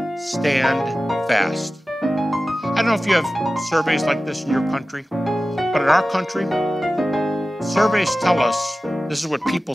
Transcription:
Already playing: F4 F5
0.33 A#2 F3 C#4
0.64 A#4 C#5 F5 A#5
0.80 G#4 G#5
0.95 A#2 F3 C#4
1.09 A#4 C#5 F5 A#5
1.40 D#3 F#3 A#3
1.87 D5
2.02 G#2 D#3 C4 D#5
2.17 G#5
2.33 C6
2.47 D#6
2.63 A#2 F3 C#4 C#6
3.09 C6
3.24 A#5
3.35 G#5
3.40 A#2 F3 C#4
3.46 A#5
3.56 C6
3.71 G#5
3.86 D#3 F#3 A#3 F#5
4.02 D#5
4.48 G#2 D#3 C4
5.11 A#2 F3 C#4
5.26 G#4 G#5
5.58 F#4 F#5
5.73 F4 A#4 C#5 F5
5.89 A#4 C#5 F5 A#5
6.35 D#3 F#3 A#3
6.51 F#4 A#4 D#5 F#5
6.82 F4 F5
6.97 G#2 D#3 C4 D#4 G#4 C5 D#5
7.13 G#4 C5 D#5 G#5
7.59 A#2 F3 C#4
7.76 C#5 F5 A#5 C#6
8.07 C5 C6
8.21 A#2 F3 C#4 A#4 C#5 F5 A#5
8.37 C#5 F5 A#5 C#6
8.83 D#3 F#3 A#3
9.41 G#2 B5
9.46 D#3 C4 C6

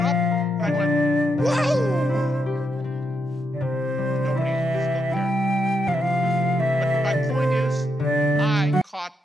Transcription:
Already playing: A#2 F3 C4 F4 F5
0.31 A#4
0.59 E3 E5
0.66 D3 D4 D5
1.38 C3 C5
1.73 G3
2.09 E4
2.46 G4
2.84 C4
3.53 D3 D5
3.61 C3 C5
3.98 G3
4.35 E3 E4 E5
4.74 G4
5.11 G3 E4 G5
5.87 C3 F3 F5
5.93 E3 E5
6.01 F3 F5
6.23 A3
6.59 E3 C4 E5
6.94 A4
7.13 D3 D5
7.29 C3 C4 C5
8.00 D3 D5
8.35 A3
8.73 F#3 F#4 F#5

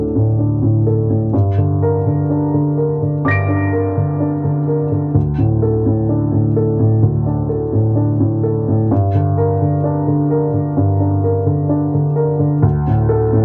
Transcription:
Already playing: D2 A2 D4 A4
0.15 A2
0.39 D4
0.62 A2
0.87 A4
1.10 A2
1.33 G2
1.58 D3
1.82 A#4
2.07 D3
2.30 D4
2.54 D3
2.77 A#4
3.02 D3
3.25 G2 D6 A#6
3.31 D7
3.48 D4
3.73 A#4
3.97 D3
4.20 D4
4.44 D3
4.67 A#4
4.91 D3
5.15 D2
5.38 A2
5.62 A4
5.86 A2
6.09 D4
6.32 A2
6.56 A4
6.79 A2
7.03 D2
7.26 D4
7.49 A4
7.72 A2
7.95 D4
8.20 A2
8.43 A4
8.68 A2
8.91 G2
9.15 D3
9.38 A#4
9.62 D3
9.84 D4
10.07 D3
10.31 A#4
10.53 D3
10.77 G2
11.00 D4
11.24 A#4
11.46 D3
11.69 D4
11.94 D3
12.16 A#4
12.39 D3
12.63 D2
12.87 A2
13.09 A4
13.33 A2

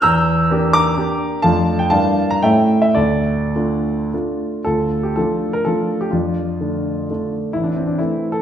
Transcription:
0.02 E2 A#5 E6
0.50 A#3 D4 G4
0.73 A#5 D6
0.97 A#3 D4 G4
1.42 F2 A3 D4 F4 F5 A5
1.79 G5
1.90 G2 A#3 D4 E4 F5 A5
2.31 A#5
2.43 A2 A3 C#4 E4 E5 G5
2.82 E5
2.94 D2 A4 D5
3.56 A3 D4 F4
4.14 A3 D4 F4
4.64 D2 F4 A4
5.03 G4
5.16 F3 A3 D4 F4 A4
5.53 A#4
5.65 F3 A3 D4 F4 A4
6.01 G4
6.11 F2 D4 F4
6.60 D3 A3 D4
7.10 D3 A3 D4
7.53 A1 E4
7.64 D4
7.76 C4
7.87 D4
7.99 E3 A3 C4 E4
8.32 A4

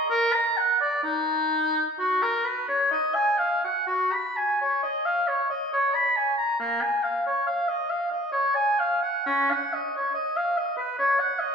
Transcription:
0.10 A#4
0.33 A#5
0.57 F#5
0.80 D5
1.04 D#4
1.99 F#4
2.22 A#4
2.45 B4
2.68 C#5
2.91 D#5
3.14 G#5
3.39 F5
3.65 F#5
3.87 F#4
4.13 B5
4.37 G#5
4.61 C#5
4.83 D#5
5.05 F5
5.28 C#5
5.50 D#5
5.73 C#5
5.95 B5
6.17 G#5
6.38 A#5
6.60 A#3
6.82 G#5
7.03 F5
7.26 C#5
7.47 F5
7.69 D#5
7.90 F5
8.11 D#5
8.32 C#5
8.55 G#5
8.79 F5
9.02 F#5
9.26 C#4
9.52 F#5
9.74 D#5
9.96 C#5
10.15 D#5
10.37 F5
10.58 D#5
10.77 B4
10.99 C#5
11.20 F#5
11.40 D#5

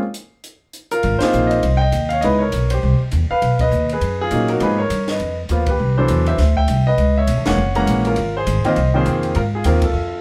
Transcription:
0.14 closed hi-hat
0.44 closed hi-hat
0.73 closed hi-hat
0.91 F4 A#4, closed hi-hat
1.03 G#1, ride
1.19 A#3 C4 D#4 G#4 C5, muted upright bass stroke, snare, ride
1.23 F4
1.33 A#1, hi-hat pedal
1.47 D#5, ride
1.52 C5
1.63 C2, ride
1.77 G5
1.81 D#5
1.92 D#2, hi-hat pedal, ride
2.09 C#5 F5, ride
2.21 C#2 G#3 B3 D#4 E4 B4 D#5, ride
2.39 A#4 C#5
2.52 B1, hi-hat pedal, ride
2.70 G4 C5, ride
2.83 C2
3.00 muted upright bass stroke
3.11 E2, hi-hat pedal, ride
3.31 B4 F5, muted upright bass stroke
3.42 B1, ride
3.59 B4 D#5, kick, ride
3.71 D#2, hi-hat pedal
3.89 B4, ride
3.94 G#4
4.01 F#2, ride
4.21 F4 G#4
4.31 A#2 F#3 A#3 C#4 D#4, hi-hat pedal, ride
4.48 F#4 A#4, ride
4.60 G#2 F3 A#3 B3 D#4 G#4 B4, ride
4.78 A#4 C#5
4.90 G2, hi-hat pedal, ride
5.08 B4 D#5, snare, ride
5.20 F2, ride
5.49 D#2 F3 A#3 B3 F4, hi-hat pedal, ride
5.66 G4 B4, kick, ride
5.79 C2
5.97 E3 F#3 B3 D4 A4 C5
6.08 E2, hi-hat pedal, ride
6.26 C5 E5, ride
6.38 D2, snare, ride
6.56 E5 G5, kick
6.68 C2, hi-hat pedal, ride
6.87 B4 D#5
6.97 C#2, ride
7.18 C#5 E5
7.27 B1, hi-hat pedal, ride
7.37 G#1
7.45 E1 E3 G#3 A#3 C#4 C#5 F#5, snare, ride
7.58 F#1
7.75 E3 G#3 A#3 C#4 F#5 A#5, ride
7.87 A#1, hi-hat pedal, ride
8.05 F4 A#4, ride
8.16 G#1, ride
8.37 G#4 C5
8.47 G#1, hi-hat pedal, ride
8.65 D#3 F3 A#3 C4 C5 D#5, muted upright bass stroke, ride
8.76 C2, ride
8.94 D#3 F3 A#3 C4 G#4 C5
9.06 F2, hi-hat pedal, ride
9.23 ride
9.35 G#2 F4 A#4, ride
9.55 F4 G#4
9.64 D#2 D#3 F3 A#3 C4 F4 A#4, hi-hat pedal, ride
9.82 F4 A4, kick, ride
9.93 F2

